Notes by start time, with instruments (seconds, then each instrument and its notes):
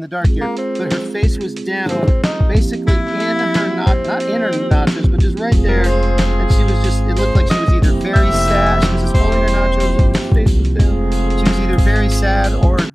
0.20 vibraphone G#3 C4, kick
0.25 vibraphone F4 G#4, closed hi-hat
0.41 tenor saxophone A#3
0.57 tenor saxophone C4, closed hi-hat
0.75 closed hi-hat
0.91 snare, closed hi-hat
1.23 kick, closed hi-hat
1.41 closed hi-hat
1.57 closed hi-hat
1.89 tenor saxophone C4, closed hi-hat
2.08 kick, closed hi-hat
2.24 tenor saxophone D#4, snare, closed hi-hat
2.40 kick
2.51 vibraphone F3 A#3 C4, kick
2.57 vibraphone E4 G4, closed hi-hat
2.73 closed hi-hat
2.88 tenor saxophone E4, kick, closed hi-hat
3.07 snare
3.20 closed hi-hat
3.39 closed hi-hat
3.54 snare, closed hi-hat
3.86 tenor saxophone C4, kick, closed hi-hat
4.04 closed hi-hat
4.20 closed hi-hat
4.50 vibraphone F3 A#3 C4 E4 F4, closed hi-hat
4.61 vibraphone G4
4.71 kick, closed hi-hat
4.87 snare, closed hi-hat
5.04 kick
5.18 kick, closed hi-hat
5.37 closed hi-hat
5.48 vibraphone G#3 C4, horn section C4 F4 G#4, kick
5.52 upright bass F1, vibraphone F4 G#4, closed hi-hat, sleigh bells
5.69 tenor saxophone A#4
5.84 tenor saxophone C5, closed hi-hat, sleigh bells
6.03 closed hi-hat
6.18 snare, closed hi-hat, sleigh bells
6.50 upright bass G#1, kick, closed hi-hat, sleigh bells
6.68 closed hi-hat
6.84 closed hi-hat, sleigh bells
7.17 tenor saxophone C5, closed hi-hat, sleigh bells
7.35 upright bass F1, kick, closed hi-hat
7.50 tenor saxophone D#5, snare, closed hi-hat, sleigh bells
7.68 kick
7.79 upright bass F1, vibraphone F3 A#3 C4, horn section C4 E4 G4, kick, sleigh bells
7.84 vibraphone E4 G4, closed hi-hat
8.01 closed hi-hat
8.14 upright bass F1, tenor saxophone E5, kick, closed hi-hat, sleigh bells
8.34 snare
8.48 closed hi-hat, sleigh bells
8.67 closed hi-hat
8.81 snare, closed hi-hat, sleigh bells
9.14 upright bass E1, tenor saxophone C5, kick, closed hi-hat, sleigh bells
9.32 closed hi-hat
9.47 closed hi-hat, sleigh bells
9.78 vibraphone F3 A#3 C4 E4 F4, closed hi-hat, sleigh bells
9.88 vibraphone G4
9.99 upright bass G1, kick, closed hi-hat
10.14 snare, closed hi-hat, sleigh bells
10.32 kick
10.46 upright bass C2, kick, closed hi-hat, sleigh bells
10.65 closed hi-hat
10.76 vibraphone G#3 C4, horn section C4 F4 G#4, kick, sleigh bells
10.80 upright bass F1, vibraphone F4 G#4, closed hi-hat
11.12 closed hi-hat, sleigh bells
11.30 closed hi-hat
11.45 snare, closed hi-hat, sleigh bells
11.78 upright bass G#1, kick, closed hi-hat, sleigh bells
11.96 closed hi-hat
12.11 closed hi-hat, sleigh bells
12.44 closed hi-hat, sleigh bells
12.63 upright bass F1, kick, closed hi-hat
12.77 snare, closed hi-hat, sleigh bells